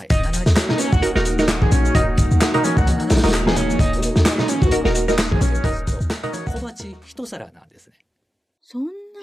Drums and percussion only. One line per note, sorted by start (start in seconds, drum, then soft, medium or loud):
0.10 kick loud
0.10 closed hi-hat medium
0.10 shaker soft
0.23 closed hi-hat soft
0.33 closed hi-hat medium
0.33 shaker medium
0.46 snare medium
0.46 shaker soft
0.56 snare loud
0.56 clap loud
0.56 closed hi-hat medium
0.56 shaker soft
0.69 snare medium
0.69 low conga medium
0.78 closed hi-hat medium
0.78 shaker medium
0.93 kick medium
0.93 shaker soft
1.02 closed hi-hat medium
1.02 shaker soft
1.15 snare soft
1.25 closed hi-hat medium
1.25 shaker medium
1.39 snare soft
1.39 shaker soft
1.48 snare loud
1.48 clap loud
1.48 closed hi-hat medium
1.48 shaker soft
1.62 kick loud
1.62 high conga medium
1.72 closed hi-hat medium
1.72 low conga medium
1.72 shaker medium
1.85 shaker soft
1.95 kick loud
1.95 closed hi-hat medium
1.95 shaker soft
2.18 kick medium
2.18 closed hi-hat medium
2.18 shaker medium
2.31 shaker soft
2.41 snare loud
2.41 clap loud
2.41 closed hi-hat medium
2.41 shaker soft
2.54 closed hi-hat soft
2.54 low conga loud
2.64 closed hi-hat medium
2.64 high conga loud
2.64 shaker medium
2.77 kick loud
2.77 shaker soft
2.87 closed hi-hat medium
2.87 high conga medium
2.87 shaker soft
3.00 closed hi-hat soft
3.10 snare medium
3.10 closed hi-hat medium
3.10 shaker medium
3.17 snare medium
3.17 closed hi-hat medium
3.24 snare loud
3.24 closed hi-hat medium
3.24 shaker soft
3.28 snare medium
3.28 closed hi-hat medium
3.33 clap loud
3.33 closed hi-hat medium
3.33 shaker soft
3.46 snare loud
3.46 high conga medium
3.56 closed hi-hat medium
3.56 low conga medium
3.56 shaker medium
3.70 high conga medium
3.70 shaker soft
3.79 kick loud
3.79 closed hi-hat medium
3.79 shaker soft
3.93 closed hi-hat soft
4.03 closed hi-hat medium
4.03 shaker medium
4.16 snare medium
4.16 shaker soft
4.26 snare loud
4.26 clap loud
4.26 closed hi-hat medium
4.26 shaker soft
4.38 snare medium
4.38 low conga medium
4.48 closed hi-hat medium
4.48 shaker medium
4.62 kick medium
4.62 shaker soft
4.71 closed hi-hat loud
4.71 shaker soft
4.85 snare soft
4.95 closed hi-hat medium
4.95 shaker medium
5.08 snare soft
5.08 shaker soft
5.18 snare loud
5.18 clap loud
5.18 closed hi-hat medium
5.18 shaker soft
5.31 kick loud
5.31 high conga loud
5.41 closed hi-hat medium
5.41 low conga medium
5.41 shaker medium
5.55 shaker soft
5.64 kick loud
5.64 closed hi-hat medium
5.64 shaker soft
5.87 kick loud
5.87 closed hi-hat medium
5.87 shaker medium
6.01 shaker soft
6.10 snare loud
6.10 clap loud
6.10 closed hi-hat medium
6.10 shaker soft
6.24 closed hi-hat soft
6.24 low conga medium
6.33 closed hi-hat medium
6.33 high conga medium
6.33 shaker medium
6.47 kick medium
6.47 shaker soft
6.56 closed hi-hat loud
6.56 high conga medium
6.56 shaker soft
6.69 closed hi-hat soft
6.79 snare loud
6.79 closed hi-hat medium
6.79 shaker medium
6.93 snare soft
6.93 shaker soft
7.03 clap loud
7.03 closed hi-hat medium
7.03 shaker soft
7.15 snare loud
7.15 high conga medium
7.26 closed hi-hat medium
7.26 low conga medium
7.26 shaker medium
7.39 high conga medium
7.39 shaker soft